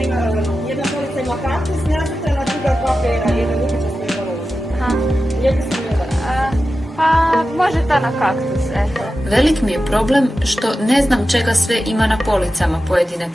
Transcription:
<<
  \new Staff \with { instrumentName = "Synth keys" } { \time 4/4 \key c \minor \tempo 4 = 74 << { r2. g''16 f''16 ees''16 d''16~ | d''16 r2. r8. | r4 <bes bes'>8. <c' c''>16 <c' c''>2 | <aes aes'>2.~ <aes aes'>8 r8 | } \\ { <bes ees' f' g' d''>2.~ <bes ees' f' g' d''>8 r8 | <bes d' f' g' d''>2 <bes d' ees' g' c''>2 | <ees bes d'>2.~ <ees bes d'>8 <aes ees' g'>8~ | <aes ees' g'>2.~ <aes ees' g'>8 r8 | } >> }
  \new Staff \with { instrumentName = "Ambient pad" } { \time 4/4 \key c \minor <ees f' g' d''>1 | <g bes>2 <ees c' d''>2 | <c ees g bes>2.~ <c ees g bes>8 <f aes g''>8~ | <f aes g''>2.~ <f aes g''>8 <ees d' f'>8 | }
  \new Staff \with { instrumentName = "Analog synth bass" } { \clef bass \time 4/4 \key c \minor ees,4 r8 ees,16 ees,4 r8. des,8 | d,4 r8 c,16 c,16 c,4 r8 b,,8 | c,8 r4 c,16 c16 r8 c,16 c,16 r16 c,16 f,,8 | f,,8 r4 f,,16 f,8. bes,,16 bes,,16 aes,,8 ees,8 | }
  \new DrumStaff \with { instrumentName = "Drums" } \drummode { \time 4/4 hh8 hh8 <hh sn>8 hho8 hh16 bd16 hh16 bd16 <hh sn>16 bd16 hho8 | <hh bd>8 hh8 <hh sn>8 hh8 hh16 bd16 hh16 bd16 <hh sn>16 bd16 <hho bd>8 | bd8. bd16 ss8 bd8 r8 bd16 bd16 ss8 bd8 | r8. bd16 ss4 r8. bd16 ss8 bd8 | }
>>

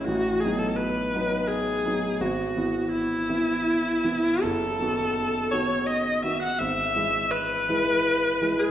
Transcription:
<<
  \new Staff \with { instrumentName = "Viola" } { \time 3/4 \key e \major \tempo 4 = 83 fis'8 gis'16 a'16 b'4 gis'4 | fis'4 e'2 | a'4. cis''8 dis''8 e''16 fis''16 | e''4 b'4.~ b'16 gis'16 | }
  \new Staff \with { instrumentName = "Grand piano" } { \time 3/4 \key e \major a,,8 <fis b dis'>4 <fis b dis'>4 <fis b dis'>8 | gis,,8 <e b e'>4 <e b e'>4 <e b e'>8 | fis,,8 <dis b fis'>4 <dis b fis'>4 <dis b fis'>8 | gis,,8 <e gis e'>4 <e gis e'>4 <e gis e'>8 | }
>>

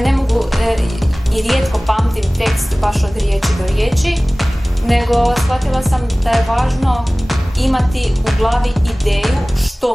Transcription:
<<
  \new Staff \with { instrumentName = "Analog synth bass" } { \clef bass \time 4/4 \key f \phrygian \tempo 4 = 124 bes,,8 bes,,8 bes,,8 bes,,8 bes,,8 bes,,8 bes,,8 bes,,8 | f,,8 f,,8 f,,8 f,,8 f,,8 f,,8 f,8 f,,8 | f,,8 f,,8 f,,8 f,,8 f,,8 f,,8 f,8 f,,8 | f,,8 f,,8 f,,8 f,,8 f,,8 f,,8 f,8 f,,8 |
f,,8 f,,8 f,,8 f,,8 f,,8 f,,8 f,8 f,,8 | }
  \new DrumStaff \with { instrumentName = "Drums" } \drummode { \time 4/4 <hh bd>16 hh16 hho16 hh16 <hc hh bd>16 hh16 hho16 hh16 <hh bd>16 <hc hh>16 hho16 hh16 <hc hh bd>16 <hh bd>16 hho16 hh16 | <hh bd>16 hh16 hho16 hh16 <hc hh bd>16 hh16 hho16 hh16 <hh bd>16 hh16 hho16 hh16 <hc hh bd>8 hho16 hh16 | <hh bd>16 hh16 hho16 hh16 <hc hh bd>16 hh16 hho16 hh16 <hh bd>16 <hc hh>16 hho16 hh16 <hc hh bd>16 hh16 hho16 hh16 | <hh bd>16 hh16 hho16 hh16 <hc hh bd>16 hh16 hho16 hh16 <hh bd>16 hh16 hho16 hh16 <hc hh bd>8 hho16 hh16 |
<hh bd>16 hh16 hho16 hh16 <hc hh bd>16 hh16 hho16 hh16 <hh bd>16 <hc hh>16 hho16 hh16 <hc hh bd>16 <hh bd>16 hho16 hh16 | }
>>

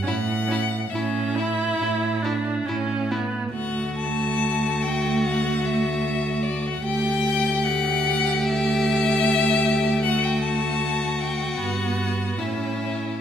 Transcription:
<<
  \new Staff \with { instrumentName = "Violin" } { \time 4/4 \key d \major \tempo 4 = 74 fis''4 e''2 r4 | fis''8 a''4 g''8 fis''8 e''4 d''16 fis''16 | g''4 fis''4 e''2 | fis''16 g''16 a''4 g''8 fis''4 e''4 | }
  \new Staff \with { instrumentName = "Violin" } { \time 4/4 \key d \major e'8 e'8 e'8 e'8 e'8 e'8 e'8 e'8 | fis'1 | g'1 | fis'2. e'4 | }
  \new Staff \with { instrumentName = "Viola" } { \time 4/4 \key d \major cis'8 cis'8 cis'8 e'4 d'8 cis'8 b8 | a1 | a1~ | a2 b4 cis'4 | }
  \new Staff \with { instrumentName = "Cello" } { \clef bass \time 4/4 \key d \major a,4 a,4 a,4 a,4 | d,1 | d,1~ | d,2 g,4 a,4 | }
>>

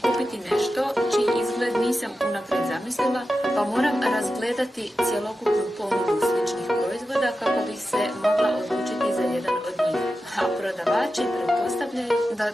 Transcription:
<<
  \new Staff \with { instrumentName = "Synth pluck" } { \time 4/4 \key fis \major \tempo 4 = 97 ais'16 r8 gis'16 r8 ais'16 gis'16 ais'16 r8 ais'16 r8 cis''16 r16 | cis''16 r8 b'16 r16 cis''16 cis''16 r8. b'16 r4 r16 | ais'16 r8 gis'16 r8 ais'16 gis'16 ais'16 r8 ais'16 r8 cis''16 r16 | cis''16 r8 b'16 r16 dis''16 dis''16 r8. cis''16 r8 b'16 r16 dis''16 |
r8. cis''8 r16 dis''8 r8 eis''16 r8. ais'16 r16 | }
  \new Staff \with { instrumentName = "Grand piano" } { \time 4/4 \key fis \major <ais eis' fis'>16 r8 <ais eis' fis'>16 r8 <ais eis' fis'>16 r16 <ais eis' fis'>8. <ais eis' fis'>16 r4 | <b cis' fis'>16 r8 <b cis' fis'>16 r8 <b cis' fis'>16 r16 <b cis' fis'>8. <b cis' fis'>16 r4 | <ais eis' fis'>16 r8 <ais eis' fis'>16 r8 <ais eis' fis'>16 r16 <ais eis' fis'>8. <ais eis' fis'>16 r4 | <b dis' fis'>16 r8 <b dis' fis'>16 r8 <b dis' fis'>16 r16 <b dis' fis'>8. <b dis' fis'>16 r4 |
<ais eis' fis'>16 r8 <ais eis' fis'>16 r8 <ais eis' fis'>16 r16 <ais eis' fis'>8. <ais eis' fis'>16 r4 | }
>>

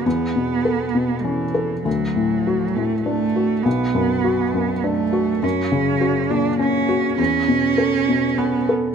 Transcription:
<<
  \new Staff \with { instrumentName = "Cello" } { \time 3/4 \key a \mixolydian \tempo 4 = 101 b2 e4 | fis4. a8 a4 | b2 a4 | cis'4. d'8 cis'4 |
cis'2 b8 r8 | }
  \new Staff \with { instrumentName = "Felt piano" } { \clef bass \time 3/4 \key a \mixolydian e,8 b,8 a'8 b,8 cis'8 a'8 | d,8 a,8 fis'8 a,8 d'8 fis'8 | b,,8 fis,8 fis'8 fis,8 d'8 fis'8 | fis,8 cis8 fis'8 ais,8 cis'8 fis'8 |
e,8 b,8 a'8 b,8 cis'8 a'8 | }
>>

